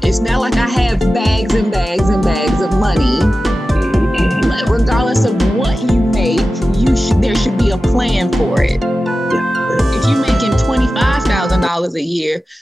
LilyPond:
<<
  \new Staff \with { instrumentName = "Melodica" } { \time 4/4 \key a \minor \tempo 4 = 123 r1 | g'8 g'4. a'8 b'8 d''8 c''8~ | c''4. r2 r8 | r1 |
r2 r8 b'8 c''4 | d''8 e''8 e''4 c''8 a'4. | }
  \new Staff \with { instrumentName = "Synth arpeggio sound" } { \time 4/4 \key a \minor f8 a8 c'8 f'8 f''8 a''8 c'''8 f'''8 | g8 a8 b8 d'8 g'8 a'8 b'8 d''8 | g8 a8 c'8 e'8 g'8 a'8 c''8 e''8 | f8 a8 c'8 f'8 f''8 a''8 c'''8 f'''8 |
f8 a8 c'8 f'8 f''8 a''8 c'''8 f'''8 | r1 | }
  \new Staff \with { instrumentName = "Synth keys" } { \time 4/4 \key a \minor <a c' f' a'>4.~ <a c' f' a'>16 r16 <a c' f' a'>4.~ <a c' f' a'>16 r16 | <a b d' g'>4.~ <a b d' g'>16 r16 <a b d' g'>4.~ <a b d' g'>16 r16 | <a c' e' g'>4.~ <a c' e' g'>16 r16 <a c' e' g'>4.~ <a c' e' g'>16 r16 | <a c' f' a'>4.~ <a c' f' a'>16 r16 <a c' f' a'>4.~ <a c' f' a'>16 r16 |
<a c' f' a'>4.~ <a c' f' a'>16 r16 <a c' f' c''>4.~ <a c' f' c''>16 r16 | <c' e' g' a' c''>4~ <c' e' g' a' c''>16 r16 <c' e' g' a' c''>4.~ <c' e' g' a' c''>16 r8 <c' e' g' a' c''>16 | }
  \new Staff \with { instrumentName = "String machine" } { \time 4/4 \key a \minor << { r1 | <a b g'>1 | <g e'>1 | <f f'>1~ |
<f f'>1 | <g a e'>1 | } \\ { r1 | d1 | c1~ | c1~ |
c1 | c1 | } >> }
  \new Staff \with { instrumentName = "Analog synth bass" } { \clef bass \time 4/4 \key a \minor f,,16 r16 f,,16 r16 f,,16 r16 f,,16 f,,16 f,,16 r16 f,16 r16 f,,16 r16 f,,16 r16 | g,,16 r16 g,,16 r16 g,,16 r16 g,,16 g,,16 g,,16 r16 g,16 r16 g,,16 r16 g,,16 r16 | a,,16 r16 a,,16 r16 a,,16 r16 a,,16 a,,16 a,,16 r16 a,16 r16 a,,16 r16 g,,16 r16 | f,,16 r16 f,,16 r16 f,,16 r16 f,,16 f,,16 f,,16 r16 f,16 r16 f,,16 r16 f,,16 r16 |
f,,16 r16 f,,16 r16 f,,16 r16 f,,16 f,,16 r2 | a,,16 r16 a,16 r16 a,,16 r16 a,16 r16 a,,16 r16 a,,16 r16 a,,16 r16 a,,16 r16 | }
  \new DrumStaff \with { instrumentName = "Drums" } \drummode { \time 4/4 <hh bd>8 hh16 hh16 <hh sn>8 <hh bd>16 hh16 hh8 <hh bd>16 hh16 <hh sn>8 hh16 hh16 | <hh bd>8 hh16 hh16 <hh sn>8 hh16 hh16 <hh bd>8 <hh bd>16 hh16 <hh sn>8 <hh bd>16 hh16 | <hh bd>8 hh16 hh16 <hh sn>8 <hh bd>16 hh16 hh8 hh16 hh16 <hh sn>8 hh16 hh16 | <hh bd>8 hh16 hh16 <hh sn>8 hh16 hh16 <hh bd>8 <hh bd>16 hh16 <hh sn>8 <hh bd>16 hh16 |
<hh bd>8 hh16 hh16 <hh sn>8 <hh bd>16 hh16 r4 r4 | <cymc hh bd>8 hh16 hh16 <hh sn>8 <hh bd>16 hh16 hh8 <hh bd>16 hh16 <hh sn>8 hh16 hh16 | }
>>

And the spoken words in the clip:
It's not like I have bags and bags and bags of money. Mm-hmm. But regardless of what you make, you sh- there should be a plan for it. Yeah. If you're making twenty five thousand dollars a year,